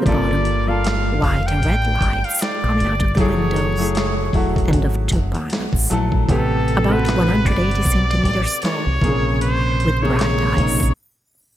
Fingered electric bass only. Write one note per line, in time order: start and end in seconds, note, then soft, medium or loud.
0.07 1.19 G1 loud
1.23 1.63 F1 medium
1.63 1.98 A1 medium
2.02 2.22 G1 medium
2.64 2.82 A#1 medium
2.81 3.18 G1 loud
3.18 4.31 F#1 loud
4.34 4.70 E1 medium
4.74 5.09 G#1 loud
5.13 5.33 F#1 medium
5.74 5.89 A1 medium
5.91 6.26 A#1 loud
6.29 7.42 A1 loud
7.46 7.82 G1 loud
7.86 8.21 B1 medium
8.25 8.45 A1 medium
8.87 9.01 C2 medium
9.03 10.54 A#1 loud
10.58 10.94 A#1 loud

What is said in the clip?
the bottom, white and red lights coming out of the windows, and of two pilots, about 180 centimeters tall, with bright eyes.